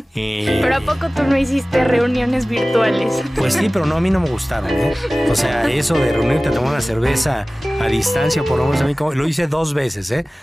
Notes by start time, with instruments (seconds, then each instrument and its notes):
0.46 tonewheel organ D2 C4 E4 F4 A4, ride
0.74 ride
0.88 tonewheel organ E2, hi-hat pedal, ride
1.16 hollow-body jazz guitar D3 A3 C4 F4, ride
1.30 tonewheel organ F2, ride
1.58 ride
1.72 tonewheel organ G2 C4 E4 F4 A4, hollow-body jazz guitar D3 A3 C4 F4, hi-hat pedal, ride
2.00 ride
2.14 tonewheel organ A2, ride
2.42 ride
2.56 tonewheel organ B2 E4 G4 B4 C5, hi-hat pedal, ride
2.84 hollow-body jazz guitar G3 C4 E4, ride
2.98 tonewheel organ C3, ride
3.26 ride
3.41 tonewheel organ G2, hollow-body jazz guitar G3 C4 E4, hi-hat pedal, ride
3.69 ride
3.83 tonewheel organ E2, snare, ride
4.11 kick, ride
4.25 tonewheel organ C2, hi-hat pedal, ride
4.54 ride
4.68 tonewheel organ B1 D4 E4 G#4 B4, ride
4.95 ride
5.10 tonewheel organ A1 D4 E4 G#4 B4, hi-hat pedal, ride
5.24 snare
5.37 hollow-body jazz guitar G#3 D4 F4, snare, ride
5.52 tonewheel organ A#1, ride
5.66 tonewheel organ G#1
5.80 tonewheel organ F1, ride
5.94 tonewheel organ C2 D4 F4 G#4 C5, hi-hat pedal, ride
6.22 ride
6.36 tonewheel organ D2
6.51 snare
6.64 tonewheel organ D2, snare
6.78 tonewheel organ A#1, snare, hi-hat pedal
7.05 hollow-body jazz guitar A3 C4 G4 B4, kick, crash
7.20 tonewheel organ A1
7.47 ride
7.62 tonewheel organ C2 G4, hi-hat pedal, ride
7.89 ride
8.03 tonewheel organ G2 B4, ride
8.31 tonewheel organ G2 A4, ride
8.45 tonewheel organ E2, hi-hat pedal, ride
8.72 hollow-body jazz guitar D3 F3 C4 E4, ride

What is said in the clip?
eh, Pero ¿a poco tú no hiciste reuniones virtuales? Pues sí, pero no, a mí no me gustaron, ¿eh? O sea, eso de reunirte a tomar una cerveza a distancia, por lo menos a mí, como- lo hice dos veces, ¿eh?